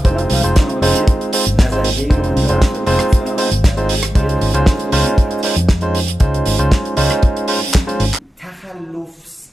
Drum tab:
HH |xxoxxxoxxxoxxxox|xxoxxxoxxxoxxxox|xxoxxxoxxxoxxxox|xxoxxxoxxxooxxox|
CP |----------------|----------------|----------------|------------x--x|
SD |----o-------o---|----o--r----o--r|----o-------o---|----o--r----o---|
BD |o---o---o---o---|o---o---o---o---|o---o---o---o---|o---o---o---o---|